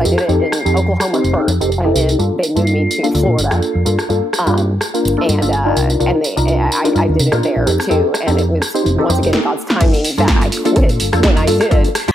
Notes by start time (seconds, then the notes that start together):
0.04 F2 C4 D#4 G4 A4, tambourine
0.18 cross-stick, tambourine
0.28 F2 C4 D#4 G4 A4, tambourine
0.52 cross-stick, tambourine
0.65 F2 C4 D#4 G4 A4, tambourine
0.77 tambourine
1.00 cross-stick, tambourine
1.13 C4 D#4 G4 C5, tambourine
1.24 F1, tambourine
1.37 C4 D#4 G4 A4
1.47 F2, tambourine
1.60 F1 C4 D#4 G4 A4, tambourine
1.72 tambourine
1.84 C4 D#4 G4 A4
1.95 C2, tambourine
2.09 tambourine
2.19 G2 A#3 D4 F4 A4, tambourine
2.43 tambourine
2.56 G2 A#3 D4 F4 A4, tambourine
2.67 tambourine
2.91 tambourine
3.03 A#3 D4 F4 A4, tambourine
3.14 D2 A#3 D4 F4 A4, tambourine
3.27 A#2
3.38 G1, tambourine
3.51 F2 A#3 D4 F4 A4, cross-stick, tambourine
3.62 tambourine
3.75 F2
3.85 G2 A#3 D4 F4 A4, tambourine
3.99 cross-stick, tambourine
4.09 G2 A#3 D4 F4 A4, tambourine
4.33 cross-stick, tambourine
4.46 G2 A#3 D4 F4 G4, tambourine
4.58 tambourine
4.81 cross-stick, tambourine
4.94 A#3 D4 F4 A#4, tambourine
5.05 G1, tambourine
5.17 A#3 D4 F4 A4, muted fingered electric bass stroke
5.29 G2, tambourine
5.41 G1 A#3 D4 F4 A4, tambourine
5.53 tambourine
5.65 D4 D#4 F4 A#4
5.76 C2, tambourine
5.90 tambourine
6.00 C2 D4 D#4 F4 A#4, tambourine
6.24 tambourine
6.36 C2 D4 D#4 F4 A#4, tambourine
6.48 tambourine
6.72 tambourine
6.84 D4 D#4 F4 A#4, tambourine
6.95 G2 D4 D#4 F4 A#4, tambourine
7.08 D#2
7.19 C3, tambourine
7.32 A#2 D4 D#4 F4 A#4, cross-stick, tambourine
7.43 tambourine
7.56 A#1
7.66 F2 C4 D#4 G4 A4, tambourine
7.80 cross-stick, tambourine
7.90 F2 C4 D#4 G4 A4, tambourine
8.14 cross-stick, tambourine
8.27 F2 C4 D#4 G4 A4, tambourine
8.38 tambourine
8.62 cross-stick, tambourine
8.74 C4 D#4 G4 C5, tambourine
8.86 F1, tambourine
8.98 C4 D#4 G4 A4
9.09 F2 C4 D#4 G4 C5, tambourine
9.23 F1, tambourine
9.33 C4 D#4 G4 A4, snare
9.70 snare
9.80 G2 A#3 D4 F4 A4, kick, closed hi-hat, crash, tambourine
9.94 closed hi-hat, tambourine
10.04 open hi-hat, tambourine
10.17 G2 A#3 D4 F4 A4, tambourine
10.28 kick, snare, closed hi-hat, tambourine
10.41 closed hi-hat, tambourine
10.52 open hi-hat, tambourine
10.65 A#3 D4 F4 A4, closed hi-hat, tambourine
10.76 D2 A#3 D4 F4 A4, kick, closed hi-hat, tambourine
10.89 A#2, closed hi-hat, tambourine
11.00 G1, open hi-hat, tambourine
11.12 F2 A#3 D4 F4 A4, cross-stick, closed hi-hat, tambourine
11.23 kick, snare, closed hi-hat, tambourine
11.37 F2, closed hi-hat, tambourine
11.47 G2 A#3 D4 F4 A4, open hi-hat, tambourine
11.61 cross-stick, closed hi-hat, tambourine
11.71 G2 A#3 D4 F4 A4, kick, closed hi-hat, tambourine
11.84 closed hi-hat, tambourine
11.95 cross-stick, open hi-hat, tambourine
12.08 G2 A#3 D4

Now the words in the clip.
I did it in oklahoma first and then they moved me to florida um, and uh, and they I, I did it there too. And it was once again god's timing that i quit when I did,